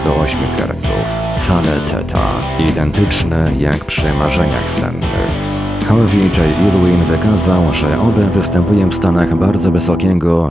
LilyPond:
<<
  \new Staff \with { instrumentName = "Tonewheel organ" } { \time 4/4 \key e \minor \tempo 4 = 114 <c' g' c''>8 <e' g' b'>4 <e' a' e''>4 <e' g' b'>4.~ | <e' g' b'>2.~ <e' g' b'>8 <c' g' c''>8~ | <c' g' c''>8 <e' g' b'>4. <d' g' d''>4. r8 | <e' g' b'>1~ |
<e' g' b'>1 | }
  \new Staff \with { instrumentName = "Overdriven electric guitar" } { \clef bass \time 4/4 \key e \minor <c g c'>8 <e, b, e>8 <e, b,>8 <a, e a>4 <e, b, e>8 <d a d'>8 <e, b,>8 | <e, b, e>8 <c g c'>8 <e, b,>8 <g, d g>8 <e, b,>8 <e, b,>8 r8 <c g c'>8~ | <c g c'>8 <e, b, e>8 <e, b,>8 <a, e a>8 <g, d g>4. <fis, cis fis>8 | <e, b, e g b g'>1~ |
<e, b, e g b g'>1 | }
  \new Staff \with { instrumentName = "Overdriven electric guitar" } { \clef bass \time 4/4 \key e \minor <c g c'>8 <e, b, e>8 <e, b,>8 <a, e a>4 <e, b, e>8 <d a d'>8 <e, b,>8 | <e, b, e>8 <c g c'>8 <e, b,>8 <g, d g>8 <e, b,>8 <e, b,>8 r8 <c g c'>8~ | <c g c'>8 <e, b, e>8 <e, b,>8 <a, e a>8 <g, d g>4. <fis, cis fis>8 | <e, b, e>1~ |
<e, b, e>1 | }
  \new Staff \with { instrumentName = "Picked electric bass" } { \clef bass \time 4/4 \key e \minor c,8 e,,8 e,,8 a,,4 e,,8 d,8 e,,8 | e,,8 c,8 e,,8 g,,8 e,,8 e,,8 r8 c,8~ | c,8 e,,8 e,,8 a,,8 g,,4. fis,,8 | e,,1~ |
e,,1 | }
  \new DrumStaff \with { instrumentName = "Drums" } \drummode { \time 4/4 cymr8 cymr8 <cymr sn>8 <bd cymr>8 cymr8 <bd cymr>8 <cymr sn>8 cymr8 | <cymc bd>8 cymr8 <cymr sn>8 cymr16 bd16 <bd cymr>8 <bd cymr>8 <cymr sn>8 <bd cymr>8 | cymr8 cymr8 <cymr sn>8 <bd cymr>16 bd16 <bd cymr>8 cymr8 <cymr sn>8 <cymr sn>16 sn16 | <cymc bd>4 r4 r4 r4 |
r4 r4 r4 r4 | }
>>